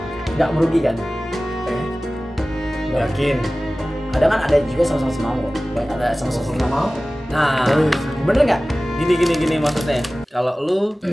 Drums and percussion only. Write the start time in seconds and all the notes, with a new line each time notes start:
0.27 kick, closed hi-hat
0.62 closed hi-hat
0.97 closed hi-hat
1.33 cross-stick, closed hi-hat
1.67 closed hi-hat
2.03 closed hi-hat
2.38 kick, closed hi-hat
2.73 closed hi-hat
3.09 closed hi-hat
3.44 cross-stick, closed hi-hat
3.79 closed hi-hat
4.14 kick, closed hi-hat
4.49 kick, closed hi-hat
4.84 closed hi-hat
5.20 closed hi-hat
5.55 cross-stick, closed hi-hat
5.90 closed hi-hat
6.25 closed hi-hat
6.60 kick, crash
6.95 ride
7.30 ride
7.66 snare, ride
8.01 ride
8.35 kick, ride
8.70 kick, ride
9.05 ride
9.41 ride
9.76 snare, ride
10.10 ride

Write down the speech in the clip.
nggak merugikan eh Nggak Yakin? merugikan. nggak kadang kan ada juga sama-sama mau kok banyak ada sama-sama nggak mau Nah, oh, iya bener nggak gini gini gini maksudnya. Kalau lu